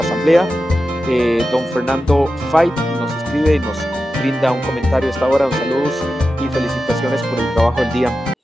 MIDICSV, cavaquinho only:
0, 0, Header, 1, 2, 480
1, 0, Start_track
1, 0, Key_signature, -2, "major"
1, 0, Tempo, 687049
1, 16, Time_signature, 4, 2, 24, 8
1, 5824, End_track
2, 0, Start_track
2, 0, Title_t, "Cavaquinho"
2, 0, Program_c, 0, 24
2, 10, Note_on_c, 0, 65, 66
2, 16, Note_on_c, 0, 69, 65
2, 18, Note_on_c, 0, 72, 72
2, 23, Note_on_c, 0, 75, 77
2, 233, Note_off_c, 0, 65, 0
2, 234, Note_off_c, 0, 69, 0
2, 237, Note_off_c, 0, 72, 0
2, 241, Note_on_c, 0, 65, 41
2, 242, Note_on_c, 0, 69, 43
2, 244, Note_off_c, 0, 75, 0
2, 246, Note_on_c, 0, 72, 46
2, 252, Note_on_c, 0, 75, 43
2, 341, Note_off_c, 0, 75, 0
2, 347, Note_off_c, 0, 72, 0
2, 349, Note_on_c, 0, 75, 48
2, 351, Note_off_c, 0, 69, 0
2, 355, Note_on_c, 0, 72, 46
2, 359, Note_off_c, 0, 65, 0
2, 360, Note_on_c, 0, 69, 40
2, 593, Note_off_c, 0, 75, 0
2, 596, Note_off_c, 0, 72, 0
2, 598, Note_off_c, 0, 69, 0
2, 616, Note_on_c, 0, 65, 70
2, 618, Note_on_c, 0, 69, 73
2, 621, Note_on_c, 0, 72, 69
2, 625, Note_on_c, 0, 75, 69
2, 679, Note_off_c, 0, 65, 0
2, 680, Note_off_c, 0, 69, 0
2, 681, Note_off_c, 0, 72, 0
2, 683, Note_off_c, 0, 75, 0
2, 722, Note_on_c, 0, 65, 57
2, 725, Note_on_c, 0, 69, 58
2, 730, Note_on_c, 0, 72, 67
2, 732, Note_on_c, 0, 75, 67
2, 821, Note_off_c, 0, 75, 0
2, 827, Note_off_c, 0, 72, 0
2, 830, Note_on_c, 0, 75, 53
2, 831, Note_off_c, 0, 69, 0
2, 835, Note_on_c, 0, 72, 43
2, 839, Note_off_c, 0, 65, 0
2, 839, Note_on_c, 0, 69, 39
2, 953, Note_off_c, 0, 75, 0
2, 956, Note_off_c, 0, 72, 0
2, 958, Note_off_c, 0, 69, 0
2, 969, Note_on_c, 0, 65, 63
2, 973, Note_on_c, 0, 69, 70
2, 975, Note_on_c, 0, 72, 73
2, 979, Note_on_c, 0, 75, 76
2, 1193, Note_off_c, 0, 65, 0
2, 1198, Note_off_c, 0, 69, 0
2, 1201, Note_off_c, 0, 72, 0
2, 1202, Note_on_c, 0, 65, 45
2, 1206, Note_off_c, 0, 75, 0
2, 1206, Note_on_c, 0, 69, 51
2, 1210, Note_on_c, 0, 72, 49
2, 1214, Note_on_c, 0, 75, 55
2, 1300, Note_off_c, 0, 65, 0
2, 1304, Note_off_c, 0, 69, 0
2, 1305, Note_off_c, 0, 72, 0
2, 1308, Note_off_c, 0, 75, 0
2, 1308, Note_on_c, 0, 65, 67
2, 1312, Note_on_c, 0, 69, 65
2, 1313, Note_on_c, 0, 72, 74
2, 1317, Note_on_c, 0, 75, 67
2, 1385, Note_off_c, 0, 65, 0
2, 1387, Note_off_c, 0, 69, 0
2, 1387, Note_off_c, 0, 72, 0
2, 1389, Note_off_c, 0, 75, 0
2, 1575, Note_on_c, 0, 75, 41
2, 1579, Note_on_c, 0, 72, 37
2, 1584, Note_on_c, 0, 69, 36
2, 1670, Note_off_c, 0, 69, 0
2, 1674, Note_off_c, 0, 72, 0
2, 1674, Note_on_c, 0, 65, 62
2, 1679, Note_off_c, 0, 75, 0
2, 1679, Note_on_c, 0, 69, 64
2, 1683, Note_on_c, 0, 72, 67
2, 1687, Note_on_c, 0, 75, 70
2, 1780, Note_off_c, 0, 75, 0
2, 1784, Note_off_c, 0, 72, 0
2, 1789, Note_on_c, 0, 75, 43
2, 1792, Note_off_c, 0, 69, 0
2, 1792, Note_on_c, 0, 72, 38
2, 1796, Note_off_c, 0, 65, 0
2, 1801, Note_on_c, 0, 69, 38
2, 1913, Note_off_c, 0, 75, 0
2, 1914, Note_off_c, 0, 72, 0
2, 1919, Note_off_c, 0, 69, 0
2, 1931, Note_on_c, 0, 74, 64
2, 1936, Note_on_c, 0, 77, 73
2, 1936, Note_on_c, 0, 82, 73
2, 2155, Note_off_c, 0, 74, 0
2, 2159, Note_off_c, 0, 77, 0
2, 2159, Note_on_c, 0, 69, 37
2, 2161, Note_off_c, 0, 82, 0
2, 2164, Note_on_c, 0, 74, 41
2, 2167, Note_on_c, 0, 77, 44
2, 2169, Note_on_c, 0, 82, 45
2, 2260, Note_off_c, 0, 82, 0
2, 2265, Note_off_c, 0, 77, 0
2, 2268, Note_on_c, 0, 82, 47
2, 2271, Note_off_c, 0, 74, 0
2, 2274, Note_on_c, 0, 77, 40
2, 2278, Note_off_c, 0, 69, 0
2, 2279, Note_on_c, 0, 74, 36
2, 2513, Note_off_c, 0, 82, 0
2, 2515, Note_off_c, 0, 77, 0
2, 2518, Note_off_c, 0, 74, 0
2, 2533, Note_on_c, 0, 69, 65
2, 2534, Note_on_c, 0, 74, 73
2, 2536, Note_on_c, 0, 77, 80
2, 2539, Note_on_c, 0, 82, 74
2, 2597, Note_off_c, 0, 69, 0
2, 2598, Note_off_c, 0, 74, 0
2, 2599, Note_off_c, 0, 77, 0
2, 2600, Note_off_c, 0, 82, 0
2, 2635, Note_on_c, 0, 69, 60
2, 2637, Note_on_c, 0, 74, 59
2, 2642, Note_on_c, 0, 77, 65
2, 2646, Note_on_c, 0, 82, 65
2, 2735, Note_off_c, 0, 82, 0
2, 2740, Note_off_c, 0, 77, 0
2, 2743, Note_on_c, 0, 82, 52
2, 2746, Note_off_c, 0, 74, 0
2, 2748, Note_on_c, 0, 77, 41
2, 2755, Note_on_c, 0, 74, 37
2, 2756, Note_off_c, 0, 69, 0
2, 2870, Note_off_c, 0, 82, 0
2, 2872, Note_off_c, 0, 77, 0
2, 2876, Note_off_c, 0, 74, 0
2, 2888, Note_on_c, 0, 63, 70
2, 2893, Note_on_c, 0, 70, 62
2, 2895, Note_on_c, 0, 72, 81
2, 3105, Note_off_c, 0, 63, 0
2, 3108, Note_off_c, 0, 70, 0
2, 3112, Note_off_c, 0, 72, 0
2, 3113, Note_on_c, 0, 63, 45
2, 3116, Note_on_c, 0, 70, 44
2, 3120, Note_on_c, 0, 72, 51
2, 3125, Note_on_c, 0, 75, 49
2, 3220, Note_off_c, 0, 63, 0
2, 3222, Note_off_c, 0, 70, 0
2, 3225, Note_off_c, 0, 72, 0
2, 3226, Note_off_c, 0, 75, 0
2, 3229, Note_on_c, 0, 63, 70
2, 3230, Note_on_c, 0, 70, 63
2, 3234, Note_on_c, 0, 72, 75
2, 3235, Note_on_c, 0, 75, 72
2, 3305, Note_off_c, 0, 63, 0
2, 3306, Note_off_c, 0, 70, 0
2, 3308, Note_off_c, 0, 72, 0
2, 3308, Note_off_c, 0, 75, 0
2, 3496, Note_on_c, 0, 75, 45
2, 3502, Note_on_c, 0, 72, 41
2, 3509, Note_on_c, 0, 70, 36
2, 3590, Note_off_c, 0, 70, 0
2, 3595, Note_off_c, 0, 72, 0
2, 3595, Note_on_c, 0, 63, 64
2, 3596, Note_off_c, 0, 75, 0
2, 3599, Note_on_c, 0, 70, 73
2, 3603, Note_on_c, 0, 72, 71
2, 3604, Note_on_c, 0, 75, 67
2, 3699, Note_off_c, 0, 75, 0
2, 3705, Note_off_c, 0, 72, 0
2, 3707, Note_on_c, 0, 75, 44
2, 3709, Note_off_c, 0, 70, 0
2, 3713, Note_on_c, 0, 72, 44
2, 3716, Note_off_c, 0, 63, 0
2, 3717, Note_on_c, 0, 70, 37
2, 3832, Note_off_c, 0, 75, 0
2, 3835, Note_off_c, 0, 72, 0
2, 3837, Note_off_c, 0, 70, 0
2, 3847, Note_on_c, 0, 65, 72
2, 3853, Note_on_c, 0, 69, 77
2, 3855, Note_on_c, 0, 72, 70
2, 3859, Note_on_c, 0, 75, 78
2, 4070, Note_off_c, 0, 65, 0
2, 4074, Note_off_c, 0, 69, 0
2, 4078, Note_off_c, 0, 72, 0
2, 4078, Note_on_c, 0, 65, 37
2, 4080, Note_off_c, 0, 75, 0
2, 4082, Note_on_c, 0, 69, 40
2, 4086, Note_on_c, 0, 72, 47
2, 4089, Note_on_c, 0, 75, 49
2, 4178, Note_off_c, 0, 75, 0
2, 4181, Note_off_c, 0, 72, 0
2, 4187, Note_on_c, 0, 75, 49
2, 4189, Note_on_c, 0, 72, 47
2, 4190, Note_off_c, 0, 69, 0
2, 4198, Note_off_c, 0, 65, 0
2, 4198, Note_on_c, 0, 69, 37
2, 4432, Note_off_c, 0, 75, 0
2, 4433, Note_off_c, 0, 72, 0
2, 4438, Note_off_c, 0, 69, 0
2, 4453, Note_on_c, 0, 65, 81
2, 4455, Note_on_c, 0, 69, 68
2, 4458, Note_on_c, 0, 72, 81
2, 4462, Note_on_c, 0, 75, 80
2, 4517, Note_off_c, 0, 65, 0
2, 4518, Note_off_c, 0, 69, 0
2, 4520, Note_off_c, 0, 72, 0
2, 4522, Note_off_c, 0, 75, 0
2, 4558, Note_on_c, 0, 65, 60
2, 4564, Note_on_c, 0, 69, 61
2, 4567, Note_on_c, 0, 72, 62
2, 4572, Note_on_c, 0, 75, 74
2, 4658, Note_off_c, 0, 75, 0
2, 4663, Note_off_c, 0, 72, 0
2, 4666, Note_on_c, 0, 75, 45
2, 4669, Note_off_c, 0, 69, 0
2, 4672, Note_on_c, 0, 72, 46
2, 4677, Note_off_c, 0, 65, 0
2, 4678, Note_on_c, 0, 69, 41
2, 4792, Note_off_c, 0, 75, 0
2, 4794, Note_off_c, 0, 72, 0
2, 4797, Note_off_c, 0, 69, 0
2, 4806, Note_on_c, 0, 62, 70
2, 4810, Note_on_c, 0, 70, 68
2, 4815, Note_on_c, 0, 74, 72
2, 4818, Note_on_c, 0, 80, 74
2, 5026, Note_off_c, 0, 62, 0
2, 5029, Note_off_c, 0, 70, 0
2, 5032, Note_off_c, 0, 74, 0
2, 5035, Note_off_c, 0, 80, 0
2, 5035, Note_on_c, 0, 62, 50
2, 5037, Note_on_c, 0, 70, 48
2, 5040, Note_on_c, 0, 74, 45
2, 5044, Note_on_c, 0, 80, 49
2, 5138, Note_off_c, 0, 62, 0
2, 5140, Note_off_c, 0, 70, 0
2, 5142, Note_off_c, 0, 74, 0
2, 5146, Note_on_c, 0, 62, 70
2, 5147, Note_off_c, 0, 80, 0
2, 5149, Note_on_c, 0, 70, 69
2, 5151, Note_on_c, 0, 74, 67
2, 5155, Note_on_c, 0, 80, 82
2, 5224, Note_off_c, 0, 62, 0
2, 5225, Note_off_c, 0, 70, 0
2, 5226, Note_off_c, 0, 74, 0
2, 5228, Note_off_c, 0, 80, 0
2, 5411, Note_on_c, 0, 80, 44
2, 5419, Note_on_c, 0, 74, 44
2, 5425, Note_on_c, 0, 70, 38
2, 5515, Note_off_c, 0, 70, 0
2, 5517, Note_on_c, 0, 62, 61
2, 5521, Note_off_c, 0, 74, 0
2, 5523, Note_off_c, 0, 80, 0
2, 5524, Note_on_c, 0, 70, 67
2, 5529, Note_on_c, 0, 74, 80
2, 5531, Note_on_c, 0, 80, 70
2, 5621, Note_off_c, 0, 80, 0
2, 5626, Note_off_c, 0, 74, 0
2, 5629, Note_on_c, 0, 80, 46
2, 5631, Note_off_c, 0, 70, 0
2, 5635, Note_on_c, 0, 74, 40
2, 5637, Note_off_c, 0, 62, 0
2, 5639, Note_on_c, 0, 70, 36
2, 5753, Note_off_c, 0, 80, 0
2, 5756, Note_off_c, 0, 74, 0
2, 5758, Note_off_c, 0, 70, 0
2, 5767, Note_on_c, 0, 64, 70
2, 5773, Note_on_c, 0, 70, 63
2, 5775, Note_on_c, 0, 72, 74
2, 5779, Note_on_c, 0, 76, 68
2, 5824, Note_off_c, 0, 64, 0
2, 5824, Note_off_c, 0, 70, 0
2, 5824, Note_off_c, 0, 72, 0
2, 5824, Note_off_c, 0, 76, 0
2, 5824, End_track
0, 0, End_of_file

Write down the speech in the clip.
asamblea. Eh, don Fernando Fight nos escribe y nos brinda un comentario a esta hora. Don saludos y felicitaciones por el trabajo del día,